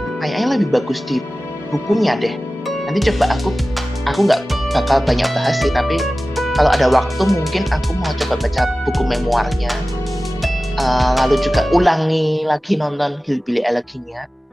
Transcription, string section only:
Already playing: A3
0.06 D3 F#3 E4
3.02 B2 G#3 B3 D4
5.62 E4
8.95 E3 A#3 F#4
11.54 D3 B3 E4

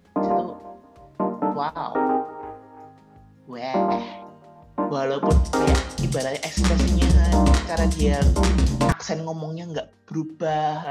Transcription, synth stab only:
0.16 G3 A#3 D4 D#4 F4
0.30 G3 A#3 D4 D#4 F4
1.20 G3 A#3 D4 D#4 F4
1.42 G3 A#3 D4 D#4 A4
1.95 C4 D#4 G4 G#4 A#4
2.09 C4 D#4 G4 G#4 A#4
3.74 G3 A#3 D4 D#4 F4
3.88 G3 A#3 D4 D#4 F4
4.78 G3 A#3 D4 D#4 F4
5.23 G3 A#3 D4 D#4 F4
5.53 C4 D#4 G4 G#4 A#4
5.67 C4 D#4 G4 G#4 A#4
7.32 G3 A#3 D4 D#4 F4
7.47 G3 A#3 D4 D#4 F4
8.36 G3 A#3 D4 D#4 F4
8.81 G3 A#3 D4 D#4 F4

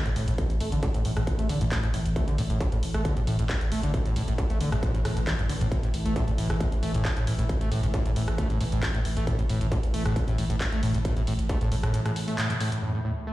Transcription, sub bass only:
0.16 A1
0.28 A1
0.60 A1
0.72 A1
1.05 A1
1.17 A1
1.49 A1
1.61 A1
1.94 A1
2.05 A1
2.38 A1
2.50 A1
2.83 A1
2.94 A1
3.27 A1
3.39 A1
3.72 A1
3.83 A1
4.16 A1
4.28 A1
4.61 A1
4.72 A1
5.05 A1
5.17 A1
5.49 A1
5.61 A1
5.94 A1
6.06 A1
6.38 A1
6.50 A1
6.83 A1
6.94 A1
7.27 A1
7.39 A1
7.72 A1
7.83 A1
8.16 A1
8.28 A1
8.61 A1
8.72 A1
9.05 A1
9.17 A1
9.49 A1
9.61 A1
9.94 A1
10.05 A1
10.38 A1
10.50 A1
10.83 A1
10.94 A1
11.27 A1
11.39 A1
11.72 A1
11.83 A1

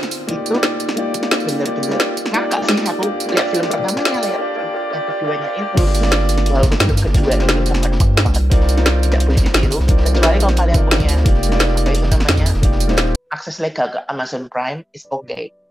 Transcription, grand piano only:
Already playing: C4 D#4 F4 A#4 C5 D5
0.27 A#3 D#4 F4 G4 D5
0.51 A#3 D#4 F4
0.56 G4 D5
0.96 A#3 D#4 F4 G4 D5
1.20 A#3 D#4 F4
1.24 G4 D5
1.64 A#3 D#4 F4 G4 D5
1.88 A#3 D#4 F4
1.93 G4 D5
2.33 A#3 D#4 F4 G4 D5
2.57 A#3 D#4 F4
2.62 G4 D5
3.01 A#3 D4 F4 G4 D5
3.26 A#3 D4 F4
3.30 G4 D5
3.35 A#3 D4 F4 G4 D5
3.60 A#3 D4 F4
3.64 G4 D5
3.70 A#3 D4 F4 G4 D5
3.94 A#3 D4 F4
3.99 G4 D5
4.04 A#3 D4 F4 G4 D5
4.28 A#3 D4 F4
4.33 G4 D5
4.38 A#3 D4 F4 G4 D5
4.56 A#3 D4 F4 G4 D5
4.73 A#3 D4 F4 G4 D5
4.90 A#3 D4 F4 G4 D5
5.07 A#3 D4 F4 G4 D5
5.24 A#3 D4 F4 G4 D5
5.41 A#3 D4 F4 G4 D5
5.59 A#3 D4 F4 G4 D5
5.76 A#3 D4 F4 G4 D5
6.00 A#3 D4 F4
6.05 G4 D5
7.13 A#3 D4 F4 G4 D5
7.39 A#3 D4 F4 G4 C5
8.50 C4 D#4 F4 A#4 D5
8.74 C4 D#4 F4
8.79 A#4 D5
9.87 C4 D#4 F4 A#4 D5
10.13 C4 D#4 F4 A#4 C5
10.72 C4 D#4 F4
10.76 A#4 D5
11.24 A#3 D#4 F4 G4 D5
11.49 A#3 D#4 F4
11.53 G4 D5
12.62 A#3 D#4 F4 G4 D5
12.88 A#3 D#4 F4 G4 C5

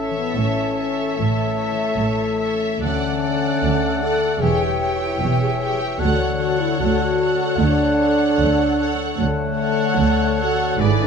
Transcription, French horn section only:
Already playing: C#4
0.17 B3
0.38 C#4
1.17 A3
2.84 C#4
4.03 A4
4.39 G#4
4.62 G4
5.00 E4
5.21 G4
5.41 G#4
5.81 G4
6.00 F#4
6.60 E4
6.79 F#4
7.62 D4
9.22 A3
10.43 F#4
10.82 E4
11.03 D4

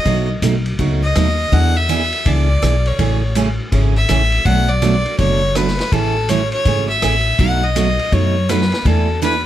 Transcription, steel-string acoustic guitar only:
0.06 B2 F#3 A3 D#4 F#4
0.42 B2 F#3 A3 D#4 F#4
0.79 B2 F#3 A3 D#4 F#4
1.16 B2 F#3 A3 D#4 F#4
1.52 E3 B3 D4 G#4
1.89 E3 B3 D4 G#4
2.25 E3 B3 D4 G#4
2.62 E3 B3 D4 G#4
2.99 C#3 E3 A3 C#4 G#4
3.35 C#3 E3 A3 C#4 G#4
3.72 C#3 E3 A3 C#4 G#4
4.09 C#3 E3 A3 C#4 G#4
4.45 B2 F#3 A3 D4 F#4
4.82 B2 F#3 A3 D4 F#4
5.18 B2 F#3 A3 D4 F#4
5.55 B2 F#3 A3 D4 F#4
5.92 C#3 E3 A3 C#4 G#4
6.29 C#3 E3 A3 C#4 G#4
6.65 C#3 E3 A3 C#4 G#4
7.02 C#3 E3 A3 C#4 G#4
7.39 B2 F#3 A3 D#4 F#4
7.76 B2 F#3 A3 D#4 F#4
8.12 B2 F#3 A3 D#4 F#4
8.49 B2 F#3 A3 D#4 F#4
8.85 E3 A3 D4 E4 A4
9.22 E3 A3 D4 E4 A4

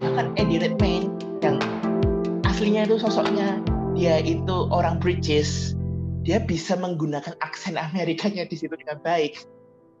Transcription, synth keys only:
Already playing: E3 A3 C4 G4
0.38 E3 A3 C4 C5
0.78 F3 A3 E4 G4
1.41 F3 A3 E4 G4
1.82 F3 A3 E4 G4
2.43 F3 A3 E4 G4
3.06 F3 A3 E4 G4
3.65 F3 A3 E4
3.69 G4

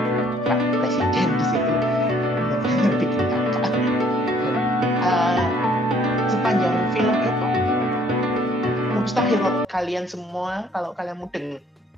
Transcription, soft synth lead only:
0.18 D5
1.00 A5
1.27 F#5
1.55 E5
2.09 D5
2.64 C#5
2.91 D5
4.56 F#5
5.37 B5
5.63 A5
5.91 G5
6.46 F#5
7.00 E5
7.27 F#5
9.17 D5

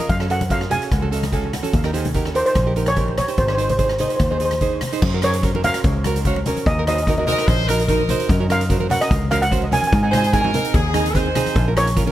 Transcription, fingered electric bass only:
0.09 F#2
0.92 C#2
1.74 D#2
2.56 A#1
3.38 G#1
4.20 D#2
5.02 F#2
5.84 C#2
6.67 D#2
7.48 A#1
8.30 F#2
9.11 C#2
9.93 G#2
10.74 D#2
11.56 A#1

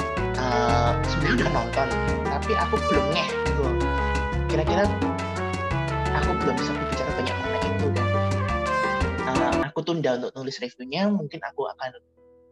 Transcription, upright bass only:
Already playing: D2
0.17 A1
0.68 F1
1.55 A#1
1.90 C2
2.07 D#2
2.94 D#2
3.45 C#2
4.32 C#2
4.66 F2
4.83 F#2
5.70 C#2
6.22 D2
7.09 F#2
7.43 F#2
7.61 G2
8.48 D2
9.00 E2
9.35 E2
9.52 E2

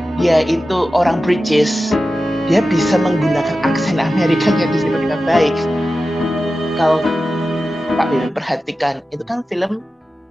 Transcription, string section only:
Already playing: D#2 C#3 B3 D#4
1.92 C#3 C#4 G#4
5.34 E3 D#5

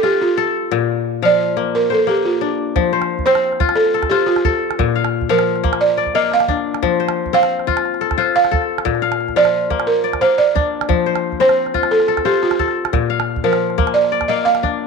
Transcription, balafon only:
0.04 G4
0.21 F4
1.25 D5
1.75 A#4
1.92 A4
2.09 G4
2.25 F4
3.26 C5
3.75 A4
4.10 G4
4.26 F4
5.30 A#4
5.81 D5
6.15 D#5
6.34 F5
7.34 F5
8.36 F5
9.37 D5
9.87 A#4
10.21 C5
10.38 D5
11.41 C5
11.91 A4
12.25 G4
12.43 F4
13.44 A#4
13.94 D5
14.28 D#5
14.45 F5

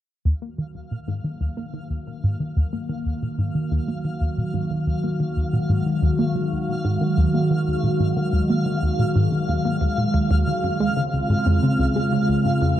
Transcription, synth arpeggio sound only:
0.25 D#2
0.42 A#3
0.58 D#3
0.75 D#2
0.91 A#2
1.08 G#2
1.24 D#3
1.41 D#2
1.57 A#3
1.74 D#3
1.90 D#2
2.07 A#2
2.24 G#2
2.40 D#3
2.57 D#2
2.73 A#3
2.89 D#3
3.06 D#2
3.22 A#2
3.38 G#2
3.55 D#3
3.71 D#2
3.88 A#3
4.04 D#3
4.21 D#2
4.38 A#2
4.54 G#2
4.71 D#3
4.87 D#2
5.04 A#3
5.20 D#3
5.37 D#2
5.53 A#2
5.69 G#2
5.86 D#3
6.02 D#2
6.19 A#3
6.35 D#3
6.52 D#2
6.68 A#2
6.85 G#2
7.01 D#3
7.18 D#2
7.34 A#3
7.51 D#3
7.67 D#2
7.84 A#2
8.00 G#2
8.17 D#3
8.33 D#2
8.50 A#3
8.66 D#3
8.83 D#2
8.99 A#2
9.16 G#2
9.32 D#3
9.49 D#2
9.65 A#3
9.81 D#2
9.98 A#2
10.14 D#2
10.31 D#2
10.48 D#3
10.64 F#2
10.81 G#3
10.97 C#3
11.14 C#2
11.30 G#2
11.47 F2
11.63 C#3
11.80 C#2
11.96 G#3
12.13 C#3
12.29 C#2
12.46 G#2
12.62 F2

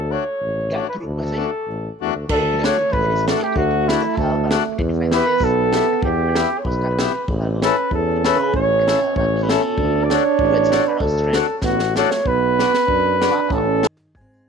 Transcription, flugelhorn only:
Already playing: A4
0.12 C#5
0.88 B4
1.03 A4
2.30 A4
2.65 C#5
2.92 B4
3.28 A4
3.43 G4
3.57 F#4
3.88 E4
4.17 A4
5.15 B4
5.44 A4
6.04 G4
6.59 C#5
6.65 B4
7.64 B4
7.94 A4
8.26 B4
8.55 C#5
9.17 C#5
9.43 B4
9.51 A4
10.04 D5
10.11 C#5
10.88 B4
11.00 A4
11.64 F#4
11.97 C#5
12.27 B4
13.53 A4

